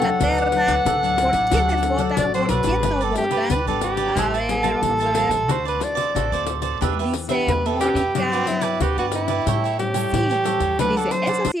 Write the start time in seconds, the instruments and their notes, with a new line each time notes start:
Already playing: upright bass E2, nylon-string guitar C#3, flute A4, soprano saxophone F#5
0.01 nylon-string guitar F#3 A3 D4, cavaquinho A4 C#5 G5, pandeiro
0.20 upright bass D2, nylon-string guitar D3, cavaquinho D4 A4 D5 F#5, flute B4, pandeiro
0.37 cavaquinho A4 D5 F#5, pandeiro
0.51 nylon-string guitar F#3 A3 D4, muted cavaquinho stroke, pandeiro
0.67 upright bass D2, cavaquinho A4 D5 F#5, pandeiro
0.85 upright bass D2, nylon-string guitar A2, cavaquinho D4 A4 D5 F#5, flute A4, pandeiro
1.02 nylon-string guitar F#3 A3 D4, cavaquinho A4 D5 F#5, pandeiro
1.17 flute E4, pandeiro
1.33 upright bass A1, cavaquinho A4 D5 F#5, pandeiro
1.50 upright bass D2, nylon-string guitar D3 F#3 A3 D4, cavaquinho D4 A4 D5, flute F#4, pandeiro
1.55 cavaquinho F#5
1.69 cavaquinho A4 D5 F#5, pandeiro
1.83 flute A4, muted cavaquinho stroke, pandeiro
1.98 nylon-string guitar F#3 A3 D4, cavaquinho A4 D5 F#5, pandeiro
2.16 upright bass A1, nylon-string guitar A2, flute F#4, soprano saxophone D5, pandeiro
2.34 nylon-string guitar F#3 A3 D4, cavaquinho A4 D5 F#5, soprano saxophone C5, pandeiro
2.48 upright bass B1, cavaquinho D4 A4 D5 F#5, flute F#4, soprano saxophone B4, pandeiro
2.64 upright bass A1, nylon-string guitar G3 B3 D4, cavaquinho A4 D5 F#5, pandeiro
2.83 upright bass G1, nylon-string guitar G2, cavaquinho D4 G4 B4 D5, pandeiro
3.01 cavaquinho G4 B4 D5, soprano saxophone A4, pandeiro
3.15 nylon-string guitar G3 B3 D4, soprano saxophone G4, muted cavaquinho stroke, pandeiro
3.31 cavaquinho G4 B4 D5, pandeiro
3.49 upright bass D2, nylon-string guitar D3, cavaquinho D4 G4 B4 D5, soprano saxophone B4, pandeiro
3.66 upright bass G#1, nylon-string guitar G3 B3 D4, cavaquinho G4 B4 D5, soprano saxophone A4, pandeiro
3.81 soprano saxophone G4, pandeiro
3.97 cavaquinho G4 B4 D5, pandeiro
4.15 upright bass A1, nylon-string guitar A2 G3 C4 E4, cavaquinho G4 C5 E5 A5, pandeiro
4.34 cavaquinho C5 E5 A5, pandeiro
4.48 nylon-string guitar G3 C4 E4, soprano saxophone A4, muted cavaquinho stroke, pandeiro
4.63 nylon-string guitar G3 C4 E4, cavaquinho C5 E5 A5, pandeiro
4.82 upright bass A1, nylon-string guitar E3, pandeiro
5.00 cavaquinho C5 E5 A5, pandeiro
5.14 nylon-string guitar G3 C4 E4, cavaquinho G4 C5 E5 A5, pandeiro
5.29 upright bass A1, cavaquinho C5 E5 A5, pandeiro
5.48 upright bass D2, nylon-string guitar D3 A3 C4 F#4, cavaquinho F#4 A4 C5 D5, soprano saxophone C5, pandeiro
5.65 cavaquinho A4 C5 D5, soprano saxophone B4, pandeiro
5.80 nylon-string guitar A3 C4 F#4, soprano saxophone D5, muted cavaquinho stroke, pandeiro
5.95 cavaquinho A4 C5 D5, pandeiro
6.15 upright bass A1, nylon-string guitar A2, cavaquinho F#4 A4 C5 D5, pandeiro
6.32 upright bass D2, nylon-string guitar A3 C4 F#4, cavaquinho A4 C5 D5, pandeiro
6.47 pandeiro
6.62 cavaquinho A4 C5 D5, pandeiro
6.81 upright bass E2, nylon-string guitar E3 B3 D4 G4, cavaquinho D4 G4 B4 E5, pandeiro
6.99 cavaquinho G4 B4 E5, pandeiro
7.14 muted cavaquinho stroke, pandeiro
7.28 nylon-string guitar B3 D4 G4, cavaquinho G4 B4 E5, pandeiro
7.47 upright bass E2, nylon-string guitar B2, soprano saxophone B4, pandeiro
7.66 cavaquinho G4 B4 E5, soprano saxophone A4, pandeiro
7.79 nylon-string guitar B3 D4 G4, cavaquinho D4 G4 B4 E5, soprano saxophone G4, pandeiro
7.94 upright bass E2, cavaquinho B4 E5, pandeiro
7.98 cavaquinho G4
8.13 upright bass G2, nylon-string guitar G2 F#3 B3 D4, cavaquinho F#4 G4 B4 D5, pandeiro
8.32 soprano saxophone F#4, cavaquinho G4 B4 D5, pandeiro
8.45 nylon-string guitar F#3 B3 D4, soprano saxophone E4, muted cavaquinho stroke, pandeiro
8.61 cavaquinho G4 B4 D5, pandeiro
8.80 upright bass D2, nylon-string guitar D3, cavaquinho F#4 G4 B4 D5, soprano saxophone G4, pandeiro
8.97 upright bass G2, nylon-string guitar B3 D4, soprano saxophone F#4, cavaquinho G4 B4 D5, pandeiro
9.12 soprano saxophone E4, pandeiro
9.28 cavaquinho G4 B4 D5, pandeiro
9.46 nylon-string guitar A2 G3 C#4 E4, upright bass A2, cavaquinho G4 A4 C#5 G5, pandeiro
9.64 cavaquinho A4 C#5 G5, pandeiro
9.78 nylon-string guitar G3 C#4 E4, soprano saxophone G4, muted cavaquinho stroke, pandeiro
9.93 nylon-string guitar G3 C#4 E4, cavaquinho A4 C#5 G5, pandeiro
10.12 upright bass A2, nylon-string guitar E3, pandeiro
10.30 cavaquinho A4 C#5 G5, pandeiro
10.44 nylon-string guitar G3 C#4 E4, cavaquinho G4 A4 C#5 G5, pandeiro
10.60 upright bass E2, cavaquinho A4 C#5 G5, pandeiro
10.78 upright bass D2, nylon-string guitar D3 F#3 A3 D4, cavaquinho D4 A4 D5 F#5, soprano saxophone B4, pandeiro
10.97 soprano saxophone A4, cavaquinho A4 D5 F#5, pandeiro
11.11 nylon-string guitar F#3 A3 D4, soprano saxophone C5, muted cavaquinho stroke, pandeiro
11.26 cavaquinho A4 D5 F#5, pandeiro
11.45 upright bass A1, nylon-string guitar A2, cavaquinho D4 A4 D5 F#5, pandeiro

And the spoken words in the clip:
la terna? ¿Por quiénes votan? ¿Por quién no votan? A ver, vamos a ver. Dice Mónica. Sí, Dice, esa sí